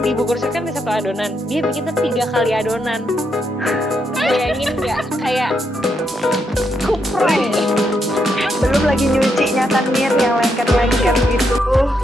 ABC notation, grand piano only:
X:1
M:4/4
L:1/16
Q:"Swing 16ths" 1/4=124
K:G#m
V:1 name="Grand piano"
[B,DG] z2 [B,DG] z8 z [B,DG] z2 | [B,DG] z2 [B,DA] z6 z [B,DG] z2 [B,DG]2 | [B,DG] z2 [B,DG] z8 z [B,DG] z2 | [B,DG] z2 [B,DA] z6 z [B,DG] z2 [B,DG]2 |
[B,DG] z2 [B,DG] z8 z [B,DG] z2 | [B,DG] z2 [B,DA] z4 [B,DG] z2 [B,DA] z4 |]